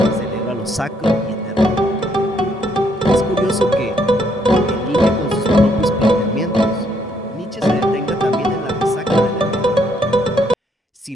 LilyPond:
<<
  \new Staff \with { instrumentName = "Harpsichord" } { \time 3/4 \key d \major \tempo 4 = 121 a'2~ a'8 r8 | fis'16 g'8 a'16 g'8 fis'8 a'16 g'8 a'16 | b'8 d''16 a'16 b'16 cis''8 d''16 b'16 a'8 b'16 | \key a \major gis'16 a'8 b'16 a'8 gis'16 a'16 cis''8 b'8 |
b'4 a'4 r4 | \key d \major fis'16 g'8 a'16 g'16 e'16 fis'8 a'16 g'8 a'16 | b'8 d''16 a'16 b'16 cis''8 d''16 b'16 a'16 cis''16 b'16 | }
  \new Staff \with { instrumentName = "Harpsichord" } { \time 3/4 \key d \major <a, fis a d'>2 <a, e a cis'>4 | <d, fis a d'>2. | <d, g b e'>2. | \key a \major <d, fis b fis'>4 <e, a cis' e'>4 <e, gis d' e'>4 |
<a, a cis' e'>4 <a, a cis' e'>2 | \key d \major <d fis a d'>2. | <d e g e'>2. | }
>>